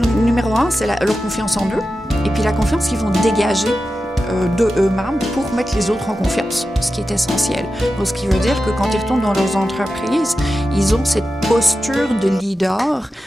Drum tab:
RD |x-x-x-x-xxx-x-x-|x-x-xxx-xxx-x-x-|x-x-xxx-x-x-x-x-|
SD |---oo-------o---|----o-------o---|----o-------o---|
BD |o-------o-o-----|o-----o-o-o-----|o-------o-o-----|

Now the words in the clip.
numéro un, c'est leur confiance en eux, et puis la confiance qu'ils vont dégager de eux-mêmes pour mettre les autres en confiance, ce qui est essentiel. Donc, ce qui veut dire que quand ils retournent dans leurs entreprises, ils ont cette posture de leader